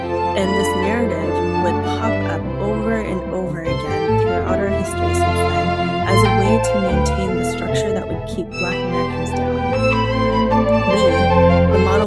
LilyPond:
<<
  \new Staff \with { instrumentName = "Violin section" } { \time 3/4 \key c \major \tempo 4 = 150 a''4 b''4 a''8 r8 | a''4. fis''8 e''8 d''8 | c''2 r4 | \key a \minor c'''8 g''8 a''8 f''8 e''8 e''8 |
f''2. | c'''8 g''8 a''8 f''8 g''8 f''8 | f''4 e''4. r8 | \key e \phrygian e'''8 b''8 c'''8 a''8 g''8 g''8 |
e'''8 b''8 c'''8 b''8 a''8 a''8 | c'''8 g''8 a''8 f''8 \tuplet 3/2 { c''4 d''8 } | }
  \new Staff \with { instrumentName = "Violin section" } { \time 3/4 \key c \major <f' a'>4 <f' a'>4 <a' c''>4 | a'4 <fis' a'>4 <d' b'>4 | <e' c''>2~ <e' c''>8 r8 | \key a \minor c''8 g'8 a'8 f'8 e'8 e'8 |
f'2. | r4 <e' a'>4 <d' a'>4 | r4 <c' a'>4 <b gis'>4 | \key e \phrygian <b g'>2 <b g'>4 |
<c' a'>4 <c' a'>4 <c' a'>4 | <c' a'>4 <c' a'>4 <c' a'>4 | }
  \new Staff \with { instrumentName = "Viola section" } { \time 3/4 \key c \major << { c'4 d'4 c'8 e'8 | d'2. | c'2~ c'8 r8 | \key a \minor a'2 g'4 |
f'4 a'4 f'4 | a'4 c''4 b'4 | a'2~ a'8 r8 | \key e \phrygian r4 g'4 b'4 |
c''2 d''4 | c''2 a'4 | } \\ { f8 f8 a8 g4. | f4 a8 a8 g4 | e2~ e8 r8 | r2. |
r2. | r2. | r2. | r2. |
r2. | r2. | } >> }
  \new Staff \with { instrumentName = "Cello section" } { \clef bass \time 3/4 \key c \major f,2.~ | f,4 fis,4 g,4 | c4 c8 c8 e8 d8 | \key a \minor c8 g,8 a,8 f,8 e,8 e,8 |
f,2. | a,4 r4 d,4 | e,4 c8 g,8 gis,8 e,8 | \key e \phrygian e,2. |
a,2. | f,2. | }
  \new Staff \with { instrumentName = "Double bass section" } { \clef bass \time 3/4 \key c \major f,,2.~ | f,,4 fis,,4 g,,4 | c,2~ c,8 r8 | \key a \minor c,8 g,,8 a,,8 f,,8 e,,8 e,,8 |
f,,2. | a,,4 r4 d,4 | e,,4 r4 e,,4 | \key e \phrygian e,,2. |
a,,2. | f,,2. | }
>>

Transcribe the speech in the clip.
And this narrative would pop up over and over again throughout our history since then as a way to maintain the structure that would keep Black Americans down. We, the model